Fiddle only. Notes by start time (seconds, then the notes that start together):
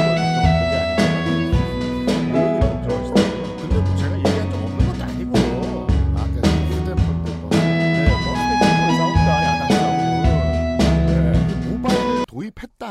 Already playing: E5
0.17 F#5
0.45 E5
0.98 C#5
1.52 B4
7.55 E5
8.09 B5
8.36 G#5
8.89 B5
9.15 G#5
9.69 F#5
10.24 E5
11.88 B4